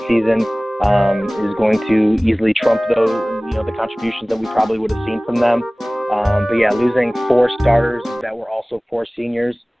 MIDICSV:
0, 0, Header, 1, 6, 480
1, 0, Start_track
1, 0, Key_signature, -3, "minor"
1, 0, Tempo, 450113
1, 898, Time_signature, 3, 2, 24, 8
1, 8755, End_track
2, 0, Start_track
2, 0, Title_t, "Flugelhorn"
2, 0, Program_c, 0, 56
2, 0, Note_on_c, 0, 72, 80
2, 204, Note_off_c, 0, 72, 0
2, 223, Note_on_c, 0, 70, 78
2, 416, Note_off_c, 0, 70, 0
2, 425, Note_on_c, 0, 72, 93
2, 867, Note_off_c, 0, 72, 0
2, 919, Note_on_c, 0, 75, 101
2, 1278, Note_on_c, 0, 72, 84
2, 1294, Note_off_c, 0, 75, 0
2, 1394, Note_on_c, 0, 70, 82
2, 1410, Note_off_c, 0, 72, 0
2, 1761, Note_on_c, 0, 68, 85
2, 1777, Note_off_c, 0, 70, 0
2, 1862, Note_off_c, 0, 68, 0
2, 1867, Note_on_c, 0, 67, 78
2, 2302, Note_off_c, 0, 67, 0
2, 2779, Note_on_c, 0, 75, 113
2, 3160, Note_on_c, 0, 74, 110
2, 3176, Note_off_c, 0, 75, 0
2, 3266, Note_on_c, 0, 72, 107
2, 3282, Note_off_c, 0, 74, 0
2, 3644, Note_off_c, 0, 72, 0
2, 3650, Note_on_c, 0, 67, 74
2, 3762, Note_on_c, 0, 68, 81
2, 3778, Note_off_c, 0, 67, 0
2, 4249, Note_off_c, 0, 68, 0
2, 5227, Note_on_c, 0, 67, 90
2, 5595, Note_on_c, 0, 70, 65
2, 5611, Note_off_c, 0, 67, 0
2, 5687, Note_off_c, 0, 70, 0
2, 5693, Note_on_c, 0, 72, 91
2, 5948, Note_off_c, 0, 72, 0
2, 5976, Note_on_c, 0, 70, 81
2, 6073, Note_off_c, 0, 70, 0
2, 6180, Note_on_c, 0, 72, 104
2, 6648, Note_on_c, 0, 74, 111
2, 6664, Note_off_c, 0, 72, 0
2, 7014, Note_on_c, 0, 72, 73
2, 7030, Note_off_c, 0, 74, 0
2, 7118, Note_on_c, 0, 71, 80
2, 7134, Note_off_c, 0, 72, 0
2, 7477, Note_off_c, 0, 71, 0
2, 7484, Note_on_c, 0, 68, 97
2, 7600, Note_off_c, 0, 68, 0
2, 7609, Note_on_c, 0, 67, 103
2, 8058, Note_off_c, 0, 67, 0
2, 8086, Note_on_c, 0, 67, 96
2, 8437, Note_off_c, 0, 67, 0
2, 8454, Note_on_c, 0, 70, 77
2, 8565, Note_on_c, 0, 72, 85
2, 8581, Note_off_c, 0, 70, 0
2, 8755, Note_off_c, 0, 72, 0
2, 8755, End_track
3, 0, Start_track
3, 0, Title_t, "Clarinet"
3, 0, Program_c, 1, 71
3, 0, Note_on_c, 1, 67, 71
3, 189, Note_off_c, 1, 67, 0
3, 246, Note_on_c, 1, 67, 71
3, 428, Note_off_c, 1, 67, 0
3, 453, Note_on_c, 1, 67, 74
3, 882, Note_off_c, 1, 67, 0
3, 941, Note_on_c, 1, 72, 87
3, 1302, Note_on_c, 1, 68, 77
3, 1318, Note_off_c, 1, 72, 0
3, 1405, Note_on_c, 1, 67, 71
3, 1421, Note_off_c, 1, 68, 0
3, 1775, Note_on_c, 1, 65, 50
3, 1791, Note_off_c, 1, 67, 0
3, 1869, Note_off_c, 1, 65, 0
3, 1874, Note_on_c, 1, 63, 66
3, 2307, Note_off_c, 1, 63, 0
3, 2786, Note_on_c, 1, 72, 84
3, 3145, Note_on_c, 1, 70, 74
3, 3161, Note_off_c, 1, 72, 0
3, 3259, Note_on_c, 1, 68, 78
3, 3275, Note_off_c, 1, 70, 0
3, 3628, Note_off_c, 1, 68, 0
3, 3635, Note_on_c, 1, 63, 65
3, 3761, Note_on_c, 1, 65, 72
3, 3777, Note_off_c, 1, 63, 0
3, 4248, Note_off_c, 1, 65, 0
3, 5217, Note_on_c, 1, 63, 77
3, 5594, Note_on_c, 1, 67, 63
3, 5610, Note_off_c, 1, 63, 0
3, 5702, Note_off_c, 1, 67, 0
3, 5708, Note_on_c, 1, 67, 73
3, 5956, Note_off_c, 1, 67, 0
3, 5965, Note_on_c, 1, 67, 73
3, 6065, Note_off_c, 1, 67, 0
3, 6179, Note_on_c, 1, 67, 75
3, 6651, Note_on_c, 1, 71, 78
3, 6667, Note_off_c, 1, 67, 0
3, 7015, Note_on_c, 1, 68, 84
3, 7031, Note_off_c, 1, 71, 0
3, 7141, Note_on_c, 1, 67, 73
3, 7157, Note_off_c, 1, 68, 0
3, 7490, Note_off_c, 1, 67, 0
3, 7497, Note_on_c, 1, 65, 63
3, 7594, Note_off_c, 1, 65, 0
3, 7600, Note_on_c, 1, 62, 76
3, 8053, Note_off_c, 1, 62, 0
3, 8078, Note_on_c, 1, 63, 94
3, 8432, Note_off_c, 1, 63, 0
3, 8440, Note_on_c, 1, 67, 66
3, 8561, Note_off_c, 1, 67, 0
3, 8561, Note_on_c, 1, 67, 67
3, 8755, Note_off_c, 1, 67, 0
3, 8755, End_track
4, 0, Start_track
4, 0, Title_t, "Accordion"
4, 0, Program_c, 2, 21
4, 0, Note_on_c, 2, 60, 61
4, 0, Note_on_c, 2, 63, 47
4, 0, Note_on_c, 2, 67, 54
4, 166, Note_off_c, 2, 60, 0
4, 172, Note_off_c, 2, 63, 0
4, 173, Note_off_c, 2, 67, 0
4, 399, Note_on_c, 2, 63, 63
4, 406, Note_on_c, 2, 60, 67
4, 406, Note_on_c, 2, 67, 65
4, 646, Note_off_c, 2, 63, 0
4, 649, Note_off_c, 2, 60, 0
4, 649, Note_off_c, 2, 67, 0
4, 1348, Note_on_c, 2, 60, 60
4, 1355, Note_on_c, 2, 63, 54
4, 1364, Note_on_c, 2, 67, 64
4, 1599, Note_off_c, 2, 60, 0
4, 1602, Note_off_c, 2, 63, 0
4, 1607, Note_off_c, 2, 67, 0
4, 1822, Note_on_c, 2, 60, 73
4, 1829, Note_on_c, 2, 63, 61
4, 1832, Note_on_c, 2, 67, 81
4, 2074, Note_off_c, 2, 60, 0
4, 2077, Note_off_c, 2, 63, 0
4, 2079, Note_off_c, 2, 67, 0
4, 2782, Note_on_c, 2, 60, 61
4, 2790, Note_on_c, 2, 65, 55
4, 2793, Note_on_c, 2, 68, 63
4, 3025, Note_off_c, 2, 60, 0
4, 3029, Note_off_c, 2, 65, 0
4, 3031, Note_off_c, 2, 68, 0
4, 3256, Note_on_c, 2, 60, 70
4, 3256, Note_on_c, 2, 65, 55
4, 3270, Note_on_c, 2, 68, 82
4, 3506, Note_off_c, 2, 60, 0
4, 3506, Note_off_c, 2, 65, 0
4, 3513, Note_off_c, 2, 68, 0
4, 4218, Note_on_c, 2, 60, 56
4, 4223, Note_on_c, 2, 65, 55
4, 4228, Note_on_c, 2, 68, 70
4, 4475, Note_off_c, 2, 60, 0
4, 4478, Note_off_c, 2, 65, 0
4, 4480, Note_off_c, 2, 68, 0
4, 4724, Note_on_c, 2, 65, 67
4, 4725, Note_on_c, 2, 60, 81
4, 4731, Note_on_c, 2, 68, 94
4, 4975, Note_off_c, 2, 65, 0
4, 4976, Note_off_c, 2, 60, 0
4, 4979, Note_off_c, 2, 68, 0
4, 5694, Note_on_c, 2, 60, 60
4, 5709, Note_on_c, 2, 63, 50
4, 5709, Note_on_c, 2, 67, 64
4, 5942, Note_off_c, 2, 60, 0
4, 5949, Note_off_c, 2, 63, 0
4, 5949, Note_off_c, 2, 67, 0
4, 6179, Note_on_c, 2, 60, 76
4, 6182, Note_on_c, 2, 63, 59
4, 6182, Note_on_c, 2, 67, 72
4, 6422, Note_off_c, 2, 60, 0
4, 6423, Note_off_c, 2, 63, 0
4, 6423, Note_off_c, 2, 67, 0
4, 7132, Note_on_c, 2, 59, 60
4, 7139, Note_on_c, 2, 62, 65
4, 7148, Note_on_c, 2, 67, 70
4, 7377, Note_off_c, 2, 59, 0
4, 7381, Note_off_c, 2, 62, 0
4, 7385, Note_off_c, 2, 67, 0
4, 7616, Note_on_c, 2, 59, 78
4, 7626, Note_on_c, 2, 62, 63
4, 7627, Note_on_c, 2, 67, 74
4, 7856, Note_off_c, 2, 59, 0
4, 7861, Note_off_c, 2, 62, 0
4, 7862, Note_off_c, 2, 67, 0
4, 8577, Note_on_c, 2, 60, 65
4, 8586, Note_on_c, 2, 63, 68
4, 8588, Note_on_c, 2, 67, 62
4, 8755, Note_off_c, 2, 60, 0
4, 8755, Note_off_c, 2, 63, 0
4, 8755, Note_off_c, 2, 67, 0
4, 8755, End_track
5, 0, Start_track
5, 0, Title_t, "Upright bass"
5, 0, Program_c, 3, 32
5, 891, Note_on_c, 3, 36, 88
5, 1064, Note_off_c, 3, 36, 0
5, 2328, Note_on_c, 3, 41, 96
5, 2497, Note_off_c, 3, 41, 0
5, 3748, Note_on_c, 3, 41, 83
5, 3926, Note_off_c, 3, 41, 0
5, 5224, Note_on_c, 3, 43, 83
5, 5399, Note_off_c, 3, 43, 0
5, 6670, Note_on_c, 3, 43, 95
5, 6842, Note_off_c, 3, 43, 0
5, 8102, Note_on_c, 3, 36, 99
5, 8271, Note_off_c, 3, 36, 0
5, 8755, End_track
6, 0, Start_track
6, 0, Title_t, "Drums"
6, 422, Note_on_c, 9, 38, 55
6, 422, Note_on_c, 9, 42, 48
6, 529, Note_off_c, 9, 38, 0
6, 529, Note_off_c, 9, 42, 0
6, 893, Note_on_c, 9, 36, 87
6, 894, Note_on_c, 9, 42, 46
6, 1000, Note_off_c, 9, 36, 0
6, 1000, Note_off_c, 9, 42, 0
6, 1370, Note_on_c, 9, 38, 66
6, 1370, Note_on_c, 9, 42, 51
6, 1476, Note_off_c, 9, 38, 0
6, 1476, Note_off_c, 9, 42, 0
6, 1846, Note_on_c, 9, 38, 62
6, 1846, Note_on_c, 9, 42, 49
6, 1953, Note_off_c, 9, 38, 0
6, 1953, Note_off_c, 9, 42, 0
6, 2323, Note_on_c, 9, 36, 78
6, 2325, Note_on_c, 9, 42, 48
6, 2430, Note_off_c, 9, 36, 0
6, 2432, Note_off_c, 9, 42, 0
6, 2800, Note_on_c, 9, 38, 73
6, 2800, Note_on_c, 9, 42, 46
6, 2906, Note_off_c, 9, 38, 0
6, 2906, Note_off_c, 9, 42, 0
6, 3269, Note_on_c, 9, 38, 59
6, 3269, Note_on_c, 9, 42, 38
6, 3375, Note_off_c, 9, 38, 0
6, 3375, Note_off_c, 9, 42, 0
6, 3749, Note_on_c, 9, 42, 49
6, 3750, Note_on_c, 9, 36, 85
6, 3856, Note_off_c, 9, 42, 0
6, 3857, Note_off_c, 9, 36, 0
6, 4239, Note_on_c, 9, 38, 50
6, 4345, Note_off_c, 9, 38, 0
6, 4569, Note_on_c, 9, 38, 51
6, 4676, Note_off_c, 9, 38, 0
6, 4729, Note_on_c, 9, 38, 50
6, 4836, Note_off_c, 9, 38, 0
6, 4892, Note_on_c, 9, 38, 81
6, 4999, Note_off_c, 9, 38, 0
6, 5217, Note_on_c, 9, 42, 57
6, 5220, Note_on_c, 9, 36, 89
6, 5323, Note_off_c, 9, 42, 0
6, 5327, Note_off_c, 9, 36, 0
6, 5711, Note_on_c, 9, 38, 63
6, 5711, Note_on_c, 9, 42, 50
6, 5817, Note_off_c, 9, 38, 0
6, 5817, Note_off_c, 9, 42, 0
6, 6190, Note_on_c, 9, 38, 54
6, 6190, Note_on_c, 9, 42, 44
6, 6297, Note_off_c, 9, 38, 0
6, 6297, Note_off_c, 9, 42, 0
6, 6668, Note_on_c, 9, 36, 84
6, 6668, Note_on_c, 9, 42, 47
6, 6775, Note_off_c, 9, 36, 0
6, 6775, Note_off_c, 9, 42, 0
6, 7149, Note_on_c, 9, 38, 68
6, 7149, Note_on_c, 9, 42, 48
6, 7255, Note_off_c, 9, 38, 0
6, 7255, Note_off_c, 9, 42, 0
6, 7627, Note_on_c, 9, 38, 62
6, 7627, Note_on_c, 9, 42, 46
6, 7734, Note_off_c, 9, 38, 0
6, 7734, Note_off_c, 9, 42, 0
6, 8103, Note_on_c, 9, 36, 87
6, 8106, Note_on_c, 9, 42, 49
6, 8210, Note_off_c, 9, 36, 0
6, 8213, Note_off_c, 9, 42, 0
6, 8584, Note_on_c, 9, 38, 74
6, 8584, Note_on_c, 9, 42, 53
6, 8691, Note_off_c, 9, 38, 0
6, 8691, Note_off_c, 9, 42, 0
6, 8755, End_track
0, 0, End_of_file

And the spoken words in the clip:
season um, is going to easily trump those, you know, the contributions that we probably would have seen from them. Um, but yeah, losing four starters that were also four seniors